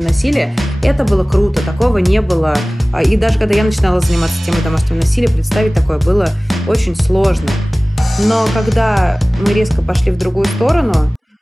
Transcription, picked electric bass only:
0, 0, Header, 1, 2, 480
1, 0, Start_track
1, 0, Tempo, 493421
1, 86, Time_signature, 4, 2, 24, 8
1, 10852, End_track
2, 0, Start_track
2, 0, Title_t, "Picked electric bass"
2, 0, Program_c, 0, 34
2, 81, Note_on_c, 0, 37, 94
2, 308, Note_off_c, 0, 37, 0
2, 332, Note_on_c, 0, 46, 80
2, 553, Note_off_c, 0, 46, 0
2, 579, Note_on_c, 0, 37, 82
2, 798, Note_off_c, 0, 37, 0
2, 809, Note_on_c, 0, 37, 93
2, 1032, Note_off_c, 0, 37, 0
2, 1051, Note_on_c, 0, 37, 91
2, 1273, Note_off_c, 0, 37, 0
2, 1288, Note_on_c, 0, 37, 83
2, 1512, Note_off_c, 0, 37, 0
2, 1518, Note_on_c, 0, 37, 93
2, 1746, Note_off_c, 0, 37, 0
2, 1767, Note_on_c, 0, 41, 85
2, 1991, Note_off_c, 0, 41, 0
2, 2008, Note_on_c, 0, 37, 94
2, 2227, Note_off_c, 0, 37, 0
2, 2233, Note_on_c, 0, 37, 82
2, 2464, Note_off_c, 0, 37, 0
2, 2478, Note_on_c, 0, 46, 92
2, 2932, Note_off_c, 0, 46, 0
2, 2964, Note_on_c, 0, 37, 98
2, 3190, Note_off_c, 0, 37, 0
2, 3201, Note_on_c, 0, 44, 81
2, 3429, Note_off_c, 0, 44, 0
2, 3443, Note_on_c, 0, 37, 86
2, 3670, Note_off_c, 0, 37, 0
2, 3682, Note_on_c, 0, 37, 88
2, 3910, Note_off_c, 0, 37, 0
2, 3920, Note_on_c, 0, 32, 92
2, 4149, Note_off_c, 0, 32, 0
2, 4163, Note_on_c, 0, 41, 79
2, 4390, Note_off_c, 0, 41, 0
2, 4403, Note_on_c, 0, 32, 85
2, 4630, Note_off_c, 0, 32, 0
2, 4643, Note_on_c, 0, 32, 88
2, 4870, Note_off_c, 0, 32, 0
2, 4888, Note_on_c, 0, 32, 95
2, 5113, Note_off_c, 0, 32, 0
2, 5127, Note_on_c, 0, 32, 79
2, 5352, Note_off_c, 0, 32, 0
2, 5373, Note_on_c, 0, 32, 86
2, 5596, Note_off_c, 0, 32, 0
2, 5609, Note_on_c, 0, 37, 78
2, 5833, Note_off_c, 0, 37, 0
2, 5848, Note_on_c, 0, 32, 86
2, 6073, Note_off_c, 0, 32, 0
2, 6087, Note_on_c, 0, 32, 79
2, 6312, Note_off_c, 0, 32, 0
2, 6322, Note_on_c, 0, 41, 84
2, 6775, Note_off_c, 0, 41, 0
2, 6805, Note_on_c, 0, 32, 86
2, 7031, Note_off_c, 0, 32, 0
2, 7045, Note_on_c, 0, 39, 83
2, 7272, Note_off_c, 0, 39, 0
2, 7280, Note_on_c, 0, 32, 93
2, 7509, Note_off_c, 0, 32, 0
2, 7523, Note_on_c, 0, 32, 83
2, 7750, Note_off_c, 0, 32, 0
2, 7766, Note_on_c, 0, 34, 86
2, 7992, Note_off_c, 0, 34, 0
2, 8004, Note_on_c, 0, 44, 80
2, 8230, Note_off_c, 0, 44, 0
2, 8245, Note_on_c, 0, 34, 81
2, 8471, Note_off_c, 0, 34, 0
2, 8487, Note_on_c, 0, 34, 77
2, 8712, Note_off_c, 0, 34, 0
2, 8725, Note_on_c, 0, 34, 89
2, 8951, Note_off_c, 0, 34, 0
2, 8963, Note_on_c, 0, 34, 86
2, 9190, Note_off_c, 0, 34, 0
2, 9212, Note_on_c, 0, 34, 80
2, 9435, Note_off_c, 0, 34, 0
2, 9444, Note_on_c, 0, 39, 85
2, 9670, Note_off_c, 0, 39, 0
2, 9684, Note_on_c, 0, 34, 84
2, 9910, Note_off_c, 0, 34, 0
2, 9929, Note_on_c, 0, 34, 76
2, 10153, Note_off_c, 0, 34, 0
2, 10166, Note_on_c, 0, 44, 86
2, 10616, Note_off_c, 0, 44, 0
2, 10640, Note_on_c, 0, 34, 95
2, 10852, Note_off_c, 0, 34, 0
2, 10852, End_track
0, 0, End_of_file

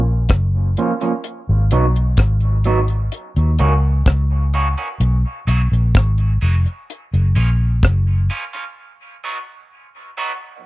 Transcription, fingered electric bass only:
0, 0, Header, 1, 2, 480
1, 0, Start_track
1, 0, Tempo, 941915
1, 1590, Time_signature, 4, 2, 24, 8
1, 5429, End_track
2, 0, Start_track
2, 0, Title_t, "Fingered electric bass"
2, 0, Program_c, 0, 33
2, 0, Note_on_c, 0, 34, 77
2, 142, Note_off_c, 0, 34, 0
2, 153, Note_on_c, 0, 30, 82
2, 380, Note_off_c, 0, 30, 0
2, 760, Note_on_c, 0, 32, 82
2, 868, Note_off_c, 0, 32, 0
2, 878, Note_on_c, 0, 35, 89
2, 1102, Note_off_c, 0, 35, 0
2, 1111, Note_on_c, 0, 32, 92
2, 1570, Note_off_c, 0, 32, 0
2, 1715, Note_on_c, 0, 39, 84
2, 1825, Note_off_c, 0, 39, 0
2, 1835, Note_on_c, 0, 37, 88
2, 2061, Note_off_c, 0, 37, 0
2, 2071, Note_on_c, 0, 37, 84
2, 2416, Note_off_c, 0, 37, 0
2, 2549, Note_on_c, 0, 35, 100
2, 2666, Note_off_c, 0, 35, 0
2, 2789, Note_on_c, 0, 35, 79
2, 2906, Note_off_c, 0, 35, 0
2, 2914, Note_on_c, 0, 34, 84
2, 3025, Note_off_c, 0, 34, 0
2, 3033, Note_on_c, 0, 32, 94
2, 3260, Note_off_c, 0, 32, 0
2, 3273, Note_on_c, 0, 29, 82
2, 3388, Note_off_c, 0, 29, 0
2, 3636, Note_on_c, 0, 30, 80
2, 3746, Note_off_c, 0, 30, 0
2, 3752, Note_on_c, 0, 34, 76
2, 3979, Note_off_c, 0, 34, 0
2, 3992, Note_on_c, 0, 30, 82
2, 4219, Note_off_c, 0, 30, 0
2, 5429, End_track
0, 0, End_of_file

